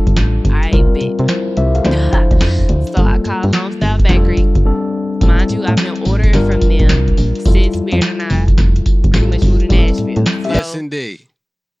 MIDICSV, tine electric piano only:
0, 0, Header, 1, 2, 480
1, 0, Start_track
1, 0, Tempo, 560748
1, 622, Time_signature, 4, 2, 24, 8
1, 9065, End_track
2, 0, Start_track
2, 0, Title_t, "Tine electric piano"
2, 0, Program_c, 0, 4
2, 0, Control_c, 0, 64, 127
2, 0, Note_on_c, 0, 55, 75
2, 0, Note_on_c, 0, 62, 77
2, 0, Note_on_c, 0, 65, 72
2, 0, Note_on_c, 0, 69, 84
2, 600, Note_off_c, 0, 55, 0
2, 604, Note_off_c, 0, 62, 0
2, 607, Note_off_c, 0, 65, 0
2, 611, Note_off_c, 0, 69, 0
2, 612, Note_on_c, 0, 55, 78
2, 620, Note_on_c, 0, 60, 64
2, 627, Note_on_c, 0, 65, 68
2, 634, Note_on_c, 0, 70, 83
2, 635, Control_c, 0, 64, 0
2, 766, Control_c, 0, 64, 127
2, 1095, Note_off_c, 0, 65, 0
2, 1099, Note_off_c, 0, 70, 0
2, 1106, Note_on_c, 0, 72, 65
2, 1111, Note_on_c, 0, 64, 59
2, 1332, Note_off_c, 0, 72, 0
2, 1335, Note_off_c, 0, 64, 0
2, 1346, Note_on_c, 0, 76, 76
2, 1352, Note_on_c, 0, 67, 63
2, 1492, Note_off_c, 0, 76, 0
2, 1495, Note_off_c, 0, 67, 0
2, 1499, Note_on_c, 0, 77, 62
2, 1506, Note_on_c, 0, 69, 57
2, 1558, Note_off_c, 0, 55, 0
2, 1562, Note_off_c, 0, 60, 0
2, 1575, Note_on_c, 0, 53, 85
2, 1582, Note_on_c, 0, 62, 76
2, 1589, Note_on_c, 0, 64, 78
2, 1595, Control_c, 0, 64, 0
2, 1596, Note_on_c, 0, 72, 90
2, 1726, Note_off_c, 0, 77, 0
2, 1730, Note_off_c, 0, 69, 0
2, 1734, Control_c, 0, 64, 127
2, 2519, Note_off_c, 0, 53, 0
2, 2523, Note_off_c, 0, 62, 0
2, 2527, Note_off_c, 0, 64, 0
2, 2530, Note_off_c, 0, 72, 0
2, 2535, Note_on_c, 0, 55, 75
2, 2541, Note_on_c, 0, 58, 63
2, 2548, Note_on_c, 0, 65, 63
2, 2553, Control_c, 0, 64, 0
2, 2556, Note_on_c, 0, 69, 79
2, 2707, Control_c, 0, 64, 127
2, 3479, Note_off_c, 0, 55, 0
2, 3483, Note_off_c, 0, 58, 0
2, 3486, Note_off_c, 0, 65, 0
2, 3490, Note_off_c, 0, 69, 0
2, 3503, Note_on_c, 0, 55, 76
2, 3506, Note_on_c, 0, 62, 72
2, 3509, Note_on_c, 0, 65, 75
2, 3512, Note_on_c, 0, 67, 72
2, 3515, Control_c, 0, 64, 0
2, 3567, Note_on_c, 0, 69, 90
2, 3579, Note_off_c, 0, 67, 0
2, 3678, Control_c, 0, 64, 127
2, 3971, Note_off_c, 0, 55, 0
2, 3979, Note_off_c, 0, 62, 0
2, 3982, Note_off_c, 0, 69, 0
2, 3982, Note_on_c, 0, 55, 74
2, 3986, Note_off_c, 0, 65, 0
2, 3986, Note_on_c, 0, 60, 64
2, 3989, Note_on_c, 0, 62, 67
2, 3992, Note_on_c, 0, 69, 80
2, 3995, Control_c, 0, 64, 0
2, 4117, Control_c, 0, 64, 127
2, 4447, Note_off_c, 0, 55, 0
2, 4454, Note_off_c, 0, 60, 0
2, 4457, Note_on_c, 0, 55, 74
2, 4464, Note_on_c, 0, 60, 67
2, 4466, Note_off_c, 0, 62, 0
2, 4468, Note_off_c, 0, 69, 0
2, 4471, Note_on_c, 0, 64, 69
2, 4475, Control_c, 0, 64, 0
2, 4478, Note_on_c, 0, 69, 82
2, 4604, Control_c, 0, 64, 127
2, 5401, Note_off_c, 0, 55, 0
2, 5404, Note_off_c, 0, 60, 0
2, 5408, Note_off_c, 0, 64, 0
2, 5411, Note_off_c, 0, 69, 0
2, 5418, Note_on_c, 0, 55, 77
2, 5425, Note_on_c, 0, 62, 76
2, 5432, Control_c, 0, 64, 0
2, 5432, Note_on_c, 0, 65, 78
2, 5438, Note_on_c, 0, 70, 91
2, 5577, Control_c, 0, 64, 127
2, 6361, Note_off_c, 0, 55, 0
2, 6365, Note_off_c, 0, 62, 0
2, 6368, Note_off_c, 0, 65, 0
2, 6372, Note_off_c, 0, 70, 0
2, 6378, Note_on_c, 0, 55, 74
2, 6385, Note_on_c, 0, 64, 66
2, 6392, Note_on_c, 0, 65, 67
2, 6393, Control_c, 0, 64, 0
2, 6399, Note_on_c, 0, 69, 76
2, 6543, Control_c, 0, 64, 127
2, 7792, Note_off_c, 0, 55, 0
2, 7795, Note_off_c, 0, 64, 0
2, 7799, Note_off_c, 0, 65, 0
2, 7802, Note_off_c, 0, 69, 0
2, 7825, Note_on_c, 0, 55, 55
2, 7827, Note_on_c, 0, 64, 52
2, 7831, Note_on_c, 0, 65, 52
2, 7835, Note_on_c, 0, 67, 47
2, 7890, Note_on_c, 0, 69, 59
2, 7901, Note_off_c, 0, 67, 0
2, 8287, Note_off_c, 0, 55, 0
2, 8297, Note_on_c, 0, 55, 81
2, 8301, Note_off_c, 0, 64, 0
2, 8304, Note_on_c, 0, 60, 68
2, 8307, Note_off_c, 0, 65, 0
2, 8311, Note_on_c, 0, 64, 63
2, 8314, Control_c, 0, 64, 0
2, 8318, Note_on_c, 0, 67, 69
2, 8336, Note_off_c, 0, 69, 0
2, 8375, Note_on_c, 0, 69, 80
2, 8382, Note_off_c, 0, 67, 0
2, 8474, Control_c, 0, 64, 127
2, 8778, Note_off_c, 0, 64, 0
2, 8810, Note_off_c, 0, 69, 0
2, 8944, Note_on_c, 0, 76, 69
2, 8948, Note_on_c, 0, 67, 58
2, 9022, Note_off_c, 0, 76, 0
2, 9024, Note_off_c, 0, 67, 0
2, 9027, Note_on_c, 0, 74, 76
2, 9065, Note_off_c, 0, 55, 0
2, 9065, Note_off_c, 0, 60, 0
2, 9065, Note_off_c, 0, 74, 0
2, 9065, End_track
0, 0, End_of_file